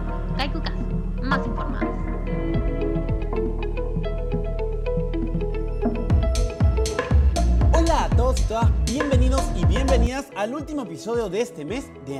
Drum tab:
HH |----------------|----------------|----------------|--o---o---o---o-|
SD |----------------|----------------|----------------|-------r-----r--|
T1 |------o------o--|----o------o----|--o------o------|-o------o------o|
CG |--O----O--O-----|--O----O-------O|--O----O--O-----|----------------|
BD |----------------|----------------|----------------|o---o---o---o---|

HH |--o---o---o---o-|
SD |-------r-----r--|
T1 |------o------o--|
CG |-------------O--|
BD |o---o---o---o---|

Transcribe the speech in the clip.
Kaiku Cast, más informados. Hola a todos y todas, bienvenidos y bienvenidas al último episodio de este mes de